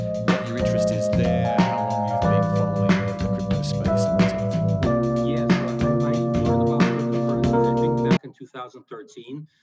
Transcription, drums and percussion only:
0.14 closed hi-hat soft
0.28 snare medium
0.28 clap medium
0.46 closed hi-hat medium
0.57 kick medium
0.57 closed hi-hat medium
0.78 closed hi-hat medium
0.92 closed hi-hat medium
1.13 kick loud
1.13 closed hi-hat medium
1.24 kick medium
1.24 closed hi-hat medium
1.45 closed hi-hat soft
1.58 snare loud
1.58 clap medium
1.78 closed hi-hat soft
1.90 closed hi-hat medium
2.08 closed hi-hat medium
2.22 kick loud
2.22 closed hi-hat medium
2.42 closed hi-hat soft
2.56 closed hi-hat medium
2.76 closed hi-hat soft
2.89 snare loud
2.89 clap medium
3.08 closed hi-hat medium
3.19 kick loud
3.19 closed hi-hat medium
3.39 closed hi-hat soft
3.51 kick medium
3.51 closed hi-hat medium
3.73 closed hi-hat medium
3.84 kick loud
3.84 closed hi-hat medium
4.06 closed hi-hat soft
4.19 snare loud
4.19 clap medium
4.38 closed hi-hat soft
4.51 snare soft
4.51 closed hi-hat medium
4.68 closed hi-hat soft
4.83 kick loud
4.83 closed hi-hat medium
5.03 closed hi-hat soft
5.16 closed hi-hat medium
5.37 closed hi-hat soft
5.50 snare loud
5.50 clap medium
5.68 closed hi-hat medium
5.79 kick loud
5.79 closed hi-hat medium
6.00 closed hi-hat soft
6.14 closed hi-hat medium
6.34 kick medium
6.34 snare soft
6.34 closed hi-hat soft
6.45 kick medium
6.45 closed hi-hat medium
6.67 closed hi-hat soft
6.80 snare loud
6.80 clap medium
6.99 closed hi-hat soft
7.12 snare soft
7.12 open hi-hat soft
7.29 closed hi-hat soft
7.44 kick loud
7.44 closed hi-hat medium
7.64 closed hi-hat soft
7.77 closed hi-hat medium
7.97 closed hi-hat soft
8.11 snare loud
8.11 clap medium

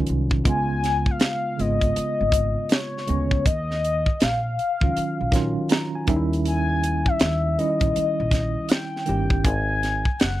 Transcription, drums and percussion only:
0.06 closed hi-hat medium
0.31 kick medium
0.45 kick loud
0.45 closed hi-hat medium
0.84 snare soft
0.84 closed hi-hat medium
1.06 kick medium
1.20 snare medium
1.20 closed hi-hat medium
1.59 closed hi-hat medium
1.81 kick medium
1.81 closed hi-hat soft
1.96 closed hi-hat medium
2.32 kick medium
2.32 closed hi-hat medium
2.69 snare loud
2.69 closed hi-hat medium
2.98 snare soft
3.08 closed hi-hat medium
3.31 kick medium
3.46 kick loud
3.46 closed hi-hat medium
3.71 snare soft
3.84 closed hi-hat medium
4.06 kick medium
4.20 snare loud
4.20 closed hi-hat medium
4.59 closed hi-hat medium
4.81 kick medium
4.97 closed hi-hat medium
5.32 kick medium
5.32 snare soft
5.32 closed hi-hat medium
5.69 snare loud
5.69 closed hi-hat medium
6.07 kick loud
6.07 closed hi-hat medium
6.33 closed hi-hat soft
6.45 closed hi-hat medium
6.83 closed hi-hat medium
7.06 kick medium
7.19 snare loud
7.19 closed hi-hat medium
7.59 closed hi-hat medium
7.81 kick medium
7.81 closed hi-hat soft
7.96 closed hi-hat medium
8.31 kick medium
8.31 snare soft
8.31 closed hi-hat medium
8.69 snare loud
8.69 closed hi-hat medium
8.96 snare soft
9.06 closed hi-hat medium
9.30 kick medium
9.45 kick loud
9.45 closed hi-hat medium
9.83 snare soft
9.83 closed hi-hat medium
10.05 kick medium
10.20 snare loud
10.20 closed hi-hat medium

